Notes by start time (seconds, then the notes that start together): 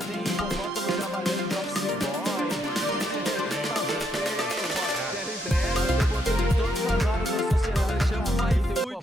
Already playing: C2 F3 G3 C4 G4 C6, riser
0.01 F5, kick, snare, closed hi-hat, shaker
0.14 F4, closed hi-hat
0.26 F1, snare, open hi-hat, shaker
0.39 F5, closed hi-hat, high woodblock
0.50 C5, kick, snare, closed hi-hat, shaker
0.64 F1 F4, closed hi-hat
0.76 C5 F5, open hi-hat, shaker
0.89 F1 F4, snare, closed hi-hat
1.01 kick, snare, closed hi-hat, shaker
1.14 F1 F5, closed hi-hat
1.26 C5, snare, open hi-hat, shaker
1.38 F4, snare, closed hi-hat
1.51 G1 D3 A#3 F4 A#4 D5, kick, snare, closed hi-hat, shaker
1.64 D4, snare, closed hi-hat
1.76 snare, open hi-hat, high woodblock, shaker
1.89 D2 A#4, closed hi-hat
2.01 G4, kick, snare, closed hi-hat, shaker
2.14 D4, closed hi-hat
2.25 G1 A#4 C5, snare, open hi-hat, shaker
2.39 D4, closed hi-hat
2.51 A#4 D5, kick, snare, closed hi-hat, shaker
2.64 G1 D4, snare, closed hi-hat
2.76 snare, open hi-hat, shaker
2.89 G1 A#4, snare, closed hi-hat
3.01 G4, kick, snare, closed hi-hat, shaker
3.14 G1 D4, closed hi-hat
3.26 A#4 C5, snare, open hi-hat, shaker
3.39 D4, closed hi-hat
3.51 D2 A3 C4 A4 D5, kick, snare, closed hi-hat, shaker
3.64 D4, snare, closed hi-hat
3.76 snare, open hi-hat, high woodblock, shaker
3.89 A1 A4, snare, closed hi-hat
4.00 A4 D5, kick, snare, closed hi-hat, shaker
4.14 D4, snare, closed hi-hat
4.26 D2, snare, open hi-hat, shaker
4.39 A4, snare, closed hi-hat, high woodblock
4.50 A4 D5, kick, snare, closed hi-hat, shaker
4.57 snare
4.64 D2 D4, snare, closed hi-hat
4.70 snare
4.76 A4 D5, snare, open hi-hat, shaker
4.82 snare
4.89 C2 D4, snare, closed hi-hat
4.95 snare
5.51 F1 F3 G3 C4 G4 C5, kick, closed hi-hat, crash, downlifter, shaker
5.63 F4, snare
5.76 F5, open hi-hat, high woodblock, shaker
5.89 C2 F4, closed hi-hat
6.00 kick, snare, clap, closed hi-hat, shaker
6.14 F5, closed hi-hat
6.25 F1 A#4 C5, open hi-hat, shaker
6.39 F4, closed hi-hat
6.51 F5, kick, closed hi-hat, shaker
6.64 F1 F4, snare
6.75 open hi-hat, shaker
6.89 F1 F5, snare, closed hi-hat
7.01 A4 C5, kick, snare, clap, closed hi-hat, shaker
7.14 F1 F4
7.26 F5, open hi-hat, shaker
7.39 F4, closed hi-hat
7.50 F1, kick, closed hi-hat, shaker
7.64 F5, clap
7.76 C5, kick, open hi-hat, high woodblock, shaker
7.88 C2 F4, snare, closed hi-hat
8.01 F5, kick, snare, clap, closed hi-hat, shaker
8.14 F4
8.25 F1, open hi-hat, shaker
8.39 F5, closed hi-hat, high woodblock
8.51 C5, kick, closed hi-hat, shaker
8.64 F1 F4
8.76 C5 F5, open hi-hat, shaker